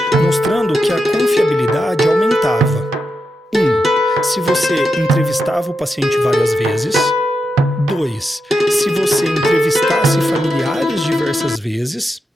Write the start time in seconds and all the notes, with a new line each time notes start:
Already playing: B4
0.01 darbuka ka
0.12 A4, frame drum, darbuka dum
0.45 frame drum
0.61 darbuka ka
0.75 G#4, darbuka ka
0.83 G#4
0.90 G#4
0.97 G#4
1.05 G#4
1.13 G#4
1.20 G#4, darbuka ka
1.37 A4
1.55 darbuka ka
1.68 darbuka tek, frame drum
1.85 darbuka ka
1.99 A4, darbuka tek, frame drum
2.16 darbuka ka
2.31 B4, darbuka ka
2.47 darbuka ka
2.61 frame drum, darbuka dum
2.92 darbuka tek, frame drum
3.09 darbuka ka
3.55 A4
3.71 darbuka ka
3.85 B4
4.02 darbuka ka
4.16 darbuka tek, frame drum
4.33 darbuka ka
4.48 C5, darbuka tek, frame drum
4.55 C5
4.63 C5
4.69 C5
4.77 C5
4.85 C5
4.93 C5, darbuka ka
5.09 frame drum, darbuka dum
5.40 darbuka tek, frame drum
5.57 darbuka ka
6.02 G#4
6.20 darbuka ka
6.33 A4
6.50 darbuka ka
6.65 darbuka tek, frame drum
6.81 darbuka ka
6.94 B4, darbuka tek, frame drum
7.43 darbuka ka
7.57 frame drum, darbuka dum
7.88 darbuka tek, frame drum
8.06 darbuka ka
8.51 G#4
8.60 G#4
8.67 G#4, darbuka ka
8.74 G#4
8.80 G#4
8.89 G#4
8.96 G#4, darbuka ka
9.03 G#4
9.11 G#4, darbuka tek, frame drum
9.18 G#4
9.26 G#4, darbuka ka
9.36 G#4
9.43 A4, darbuka tek, frame drum
9.75 B4
9.82 C5
9.90 B4, darbuka ka
10.04 E4, frame drum, darbuka dum
10.13 E4
10.21 E4
10.28 E4
10.35 E4, darbuka tek, frame drum
10.44 E4
10.50 E4, darbuka ka
10.59 E4
10.66 E4
10.74 E4
10.82 E4
10.89 E4
10.97 E4
11.04 E4
11.12 E4, darbuka ka
11.18 E4
11.26 E4, darbuka ka
11.33 E4
11.40 E4
11.48 E4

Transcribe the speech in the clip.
mostrando que a confiabilidade aumentava. 1. Um, se você entrevistava o paciente várias vezes. 2. Se você entrevistasse familiares diversas vezes.